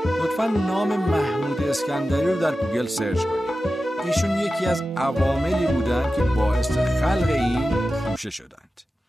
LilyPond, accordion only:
\new Staff \with { instrumentName = "Accordion" } { \time 6/8 \key b \mixolydian \tempo 4. = 117 b'4 gis'8 fis'4. | gis'4 b'8 cis''8 b'8 dis''8 | cis''2 r4 | a'4 b'8 cis''8 b'8 dis''8 |
e''2 r4 | cis''8 e''8 dis''8 cis''8 b'8 cis''8 | b'8 b'8 dis''8 dis''4. | e''8 fis''8 e''8 b'8 cis''8 e''8 | }